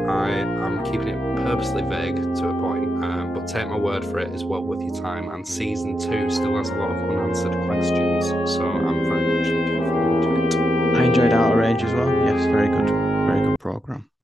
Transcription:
Already playing: A#1 F3 A#3 F4 G#4
0.23 A#4
0.76 C2 A#3 E4 G4
1.33 C4 C#4
1.92 F2 G#3 C4 G4
3.11 G#3 F4
3.72 A#3
4.31 C4
4.90 D#4
5.48 F2 G#3 C4
6.06 G#4
6.34 C5
6.60 F3 A#3 C#4 A#4
7.16 C5
7.67 G#3 C4 D#5
8.21 C#5
8.71 E2 G3 C4 C5
9.23 G#3
9.75 A#3 C#4 E4 G4
10.27 C4
10.77 A#3 C4
11.77 F2 G#3 C4 F4
12.03 G4
12.30 G#4
12.79 G#1 C4 A#4
13.31 C5

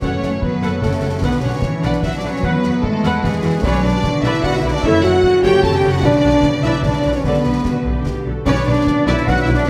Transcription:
Already playing: B3 F#4 C#5
0.01 F#1 F#2 A3 C#4 A4 C#5 F#5, concert bass drum
0.22 F#1 A3 A4 F#5, snare
0.41 F#3 B3 A4 B4, concert bass drum
0.62 F#1 A4 C#5 F#5, snare
0.81 F#1 C#3 A3 A4 F#5, concert bass drum, snare
1.02 F#1 F#4 A4 F#5
1.22 B1 B2 D3 B3 B4 F#5, concert bass drum, snare
1.41 B1 C#4 D4 B4 C#5 F#5
1.62 E3 B4, concert bass drum, snare
1.81 B1 D4 B4 D5 F#5, snare
1.93 snare
2.02 B1 F#3 E4 B4 E5 F#5, concert bass drum, snare
2.15 D4 D5
2.22 B1 F#4 B4 F#5
2.31 C#4 C#5
2.42 E2 E3 B3 B4 F#5, concert bass drum
2.63 E2 B3 B4 F#5, snare
2.83 G#3 A3 A4 B4, concert bass drum
3.03 E2 F#4 B4 F#5, snare
3.23 E2 E3 G#3 G#4 B4 F#5, concert bass drum, snare
3.43 E2 F#4 B4 F#5
3.62 B1 B2 F#3 C#4 B4 C#5 D5, concert bass drum, snare, crash
3.82 B1 B3 D4 B4 D5
4.04 D3 C#6, concert bass drum, snare
4.23 B1 E4 B4 D5 E5, snare
4.34 snare
4.43 B1 F#4 B4 D5 F#5, concert bass drum, snare
4.55 E4 E5
4.63 B1 F#4 B4 D5
4.69 D4 D5
4.83 F#1 F#2 C#3 E4 A4 C#5 E5, concert bass drum
5.03 F#1 A3 F#4 A4 C#5 F#5, snare
5.23 concert bass drum
5.43 F#1 G4 A4 C#5 G5, snare
5.63 F#1 A4 C#5 A5, concert bass drum, snare
5.76 G4 G5
5.84 F#1 F#4 A4 C#5
5.90 F#4 F#5
6.03 B1 B2 D4 B4 D5, concert bass drum, snare
6.24 B1 B3 B4 D5
6.43 concert bass drum, snare
6.63 B1 E4 B4 D5 E5, snare
6.73 snare
6.83 B1 D4 B4 D5, concert bass drum, snare
7.04 B1 F#4 B4 D5
7.14 C#4 C#5
7.24 B1 B2 D3 B3 A4 B4 D5, concert bass drum, snare
7.44 B1 A3 A4 D5
7.65 F#4 D5, concert bass drum, snare
7.85 B1 G4 A4
8.05 B1 D5, concert bass drum, snare
8.26 B1 F#4 A4
8.46 B1 F#2 B2 C#4 D4 B4 C#5 D5, concert bass drum, snare, crash
8.65 B1 B3 D4 B4 D5
8.87 F#4 D5, concert bass drum, snare
9.07 B1 E4 B4 C#5 D5 E5, snare
9.17 snare
9.26 B1 F#4 B4 D5 F#5, concert bass drum, snare
9.40 E4 E5
9.47 B1 B3 B4 D5
9.54 D4 D5

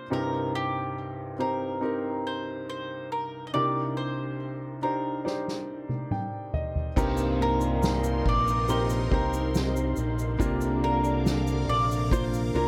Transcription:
Already playing: A#3 D4 F4 A#4
0.10 C2 G2 C4 D#4 G4 A#4
0.55 G4
1.39 C4 D#4 G4 A#4 C5
1.81 C4 D#4 G4 A#4
2.27 C5
2.70 C5
3.12 A#4
3.47 D#5
3.53 C2 C3 D4 D#4 G4 A#4 D5
3.97 C5
4.82 D4 D#4 G4 A#4 C5
5.25 D#4 G4 C5 D5, snare
5.48 snare
5.89 high tom
6.11 G5, mid tom
6.54 D#5, floor tom
6.76 floor tom
6.96 C2 G2 A#2 C3 A#3 C4 D#4 G4 A#4 C6, kick, crash, shaker
7.17 shaker
7.40 A#3 D#4 A#4, ride
7.61 shaker
7.83 D#4, snare, ride, shaker
8.04 shaker
8.25 A#1, kick, ride
8.29 D5
8.48 shaker
8.68 C4 D#4 G4 A#4 C5, ride, shaker
8.90 shaker
9.11 C2 A#3 C4 D#4 G4 A#4 C5, kick
9.33 shaker
9.54 C3 C4 D#4, snare, ride, shaker
9.76 shaker
9.96 A#1, ride, shaker
10.19 shaker
10.39 C2 C3 D3 A#3 D4 F4 A#4 F5 D6, kick, shaker
10.61 shaker
10.83 A#3 D4 A#4, ride
11.04 shaker
11.25 D4, snare, ride, shaker
11.47 shaker
11.68 A#1 D5, ride
11.91 shaker
12.11 A#3 D4 F4 A#4 C5, kick, shaker
12.34 shaker
12.54 C2 A#3 D4 F4 A#4, ride

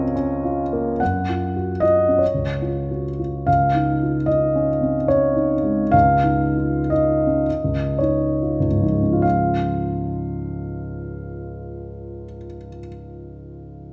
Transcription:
Already playing: C#2 C4 C#4 F4 F#4 A#4 C#5 D#5
0.16 C#4
0.44 F4
0.73 A#3
1.00 F#2 F#5
1.29 F4
1.56 F#4
1.80 F4 D#5
2.09 C#4
2.19 C#5
2.35 C#2
2.62 F4
2.91 F#4
3.19 F4
3.47 C#2 F5
3.75 D#4
4.03 F4
4.26 D#4 D#5
4.56 C#4
4.81 C4
5.08 C#4 C#5
5.35 D#4
5.64 G#3
5.91 C#2 F5
6.24 D#4
6.57 F4
6.90 D#4 D#5
7.27 C#4
7.64 C#2
7.99 D#4 C#5
8.42 F4
8.60 C#2
8.71 G#2
8.81 F3 D#4
8.93 G#3
9.02 C#4
9.13 F4
9.22 F5

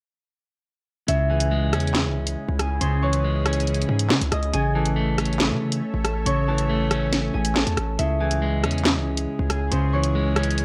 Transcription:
1.08 C#2 C#3 C#4 E4 G#4 E5, closed hi-hat
1.30 E3 G#4 G#5
1.40 closed hi-hat
1.51 G#3
1.73 E2 C#4, cross-stick, closed hi-hat
1.80 closed hi-hat
1.87 closed hi-hat
1.95 snare, clap, closed hi-hat
2.05 C#2
2.27 closed hi-hat
2.49 C#2
2.59 G#4 G#5, cross-stick, closed hi-hat
2.81 C#2 C#3 C5 C6, closed hi-hat
3.02 E3 C#5 C#6
3.13 closed hi-hat
3.24 G#3
3.45 C#4, cross-stick, closed hi-hat
3.53 closed hi-hat
3.60 closed hi-hat
3.67 closed hi-hat
3.74 closed hi-hat
3.82 closed hi-hat
3.89 G#2
3.99 closed hi-hat
4.10 C#3, snare, clap
4.21 C#2, closed hi-hat
4.32 C#2 D#5 D#6, cross-stick, closed hi-hat
4.43 closed hi-hat
4.53 A1 C#3 A3 G#4 A4 C#5 E5 G#5, closed hi-hat
4.75 E3 A4 A5
4.86 closed hi-hat
4.96 A3
5.18 C#4, cross-stick, closed hi-hat
5.25 closed hi-hat
5.33 closed hi-hat
5.40 snare, clap, closed hi-hat
5.51 C#3
5.72 closed hi-hat
5.94 A1
6.04 A4 A5, cross-stick, closed hi-hat
6.26 A1 C#3 C#5 C#6, closed hi-hat
6.48 E3 A4 A5
6.58 closed hi-hat
6.69 A3
6.91 C#4, cross-stick, closed hi-hat
7.13 snare, closed hi-hat
7.34 A1 G#4 G#5
7.45 closed hi-hat
7.56 A4 A5, snare, clap
7.67 E2, closed hi-hat
7.77 A1, cross-stick, closed hi-hat
7.99 C#2 C#3 C#4 E4 G#4 E5, closed hi-hat
8.20 E3 G#4 G#5
8.31 closed hi-hat
8.42 G#3
8.64 E2 C#4, cross-stick, closed hi-hat
8.71 closed hi-hat
8.78 closed hi-hat
8.85 snare, clap, closed hi-hat
8.96 C#2
9.17 closed hi-hat
9.39 C#2
9.50 G#4 G#5, cross-stick, closed hi-hat
9.71 C#2 C#3 C5 C6, closed hi-hat
9.93 E3 C#5 C#6
10.03 closed hi-hat
10.15 G#3
10.36 C#4, cross-stick, closed hi-hat
10.43 closed hi-hat
10.51 closed hi-hat
10.58 closed hi-hat

